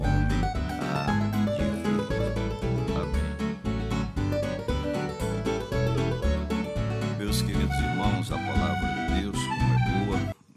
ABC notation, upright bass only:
X:1
M:4/4
L:1/8
Q:"Swing" 1/4=232
K:D
V:1 name="Upright bass" clef=bass
G,,,4 D,,4 | ^G,,,4 E,,4 | A,,,4 B,,,2 C,,2 | D,,4 A,,,4 |
G,,,4 D,,4 | A,,,4 E,,,4 | D,,4 A,,,4 | [K:Bm] B,,,2 C,,2 D,,2 A,,2 |
G,,2 F,,2 E,,2 D,,2 | =C,,2 B,,,2 A,,,2 G,,,2 |]